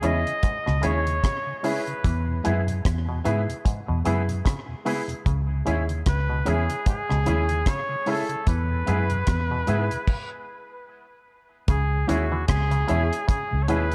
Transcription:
0.01 E2 C#3 G#3 C#4 E4 G#4 C#5 D#5 E5, closed hi-hat
0.26 C#3, closed hi-hat
0.43 G#2, kick, closed hi-hat
0.66 C#2 B2 C#3, cross-stick
0.81 D#2 C#3 G#3 C#4 E4 G#4 C#5 E5, closed hi-hat
1.07 C#3, closed hi-hat
1.24 C#3, kick, cross-stick, closed hi-hat
1.47 C#3
1.59 C#4 C#5
1.63 C#3 G#3 C#4 E4 G#4 B4 C#5 E5, open hi-hat
1.87 C#3, closed hi-hat
2.04 E2 E3, kick, closed hi-hat
2.28 E2 B2
2.43 F#2 G#2 G#3 B3 E4 G#4 B4 E5, closed hi-hat
2.67 E2 B2, closed hi-hat
2.85 E2, kick, cross-stick, closed hi-hat
3.07 E2 B2
3.24 G#2 C#3 G#3 B3 E4 G#4 B4 E5, closed hi-hat
3.48 E2 B2, closed hi-hat
3.65 G#2, kick, closed hi-hat
3.88 E2 B2
4.04 F#2 C#3 G#3 B3 E4 G#4 B4 E5, closed hi-hat
4.28 E2 B2, closed hi-hat
4.45 C#3, kick, cross-stick, closed hi-hat
4.68 E2 B2
4.85 C#3 G#3 B3 E4 G#4 B4 E5, open hi-hat
5.08 E2 B2, closed hi-hat
5.26 C#2 C#3, kick, closed hi-hat
5.48 C#3
5.65 D#2 G#2 G#3 C#4 E4 G#4 C#5 E5, closed hi-hat
5.88 C#3, closed hi-hat
6.06 C#2 B4, kick, cross-stick, closed hi-hat
6.29 B2 C#3
6.45 E2 C#3 G#3 C#4 E4 G#4 C#5 E5, closed hi-hat
6.69 C#3, closed hi-hat
6.86 G#2 G#4, kick, closed hi-hat
7.09 C#2 B2 C#3, cross-stick
7.26 D#2 C#3 G#3 C#4 E4 G#4 C#5 E5, closed hi-hat
7.49 C#3, closed hi-hat
7.66 C#3 C#5, kick, cross-stick, closed hi-hat
7.89 C#3
8.06 C#3 G#3 C#4 E4 G#4 C#5 E5, open hi-hat
8.10 A4
8.29 C#3, closed hi-hat
8.47 E2 E3 B4, kick, closed hi-hat
8.69 E2 B2
8.86 F#2 G#2 G#3 B3 E4 G#4 B4 E5, closed hi-hat
9.10 E2 B2, closed hi-hat
9.27 E2, kick, cross-stick, closed hi-hat
9.50 E2 B2
9.67 G#2 C#3 G#3 B3 E4 G#4 B4 E5, closed hi-hat
9.91 E2 B2, closed hi-hat
10.07 kick, crash
11.68 C#2 C#3 G#4, kick, closed hi-hat
11.91 C#3
12.07 D#2 E3 G#3 C#4 E4 F#4 G#4 C#5 E5, closed hi-hat
12.30 C#3 E3
12.48 C#2 G#4, kick, cross-stick, closed hi-hat
12.70 C#3, closed hi-hat
12.87 E2 B2 G#3 C#4 E4 G#4 C#5 E5, closed hi-hat
13.13 closed hi-hat
13.28 C#3 G#4, kick, closed hi-hat
13.51 C#2 C#3
13.63 C#5
13.68 D#2 B2 G#3 C#4 E4 G#4 B4 C#5 E5, closed hi-hat
13.91 C#3

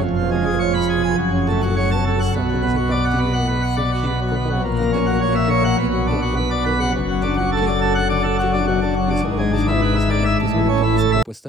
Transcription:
0.02 F1 F2
0.17 F3
0.31 G#3
0.45 G#4
0.59 C#5
0.74 B5
0.89 G#4
1.03 G#5
1.18 F#1 F#2
1.33 C#3
1.48 A3
1.62 F#4
1.76 C#5
1.91 A5
2.06 A4
2.20 F#5
2.34 B1 B2
2.48 F#3
2.62 B3
2.76 F#4
2.91 D5
3.05 F#5
3.19 B4
3.33 F#5
3.48 B4
3.62 F#5
3.77 D5
3.91 F#4
4.06 B3
4.21 F#3
4.35 B3
4.49 F#3
4.64 A#1 A#2
4.78 A#3
4.93 C#4
5.06 F#4
5.21 C#5
5.35 E5
5.50 C#5
5.64 F#5
5.78 B1 B2
5.93 F#3
6.07 D4
6.22 F#4
6.36 B4
6.51 D5
6.66 B4
6.80 F#5
6.94 F#1 F#2
7.09 F#3
7.23 D4
7.37 F#4
7.52 A4
7.67 D5
7.80 A4
7.95 F#5
8.10 D5
8.24 A4
8.38 F#4
8.53 D4
8.67 F#3
8.81 D4
8.96 F#3
9.10 D4
9.24 G#1 G#2
9.39 G#3
9.53 D4
9.68 E4
9.82 B4
9.96 E5
10.10 D5
10.25 E5
10.40 A1 A2
10.54 E3
10.69 C#4
10.83 E4
10.98 A4
11.12 E5

